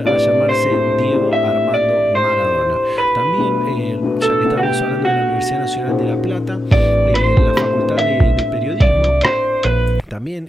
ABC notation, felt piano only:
X:1
M:4/4
L:1/16
Q:"Swing 16ths" 1/4=72
K:Ador
V:1 name="Felt piano"
[A,,A,CDGB]2 z [A,,A,CDGA]2 [A,,A,CDGd]6 z4 z | [B,,A,DFB]2 z [B,,A,DFB]2 [B,,A,DBf]6 z [_B,,_B,_D_E_Ac]3 z | [A,,A,CDGB]2 z [A,,A,CDGA]2 [A,,A,CDGB]6 z4 z |]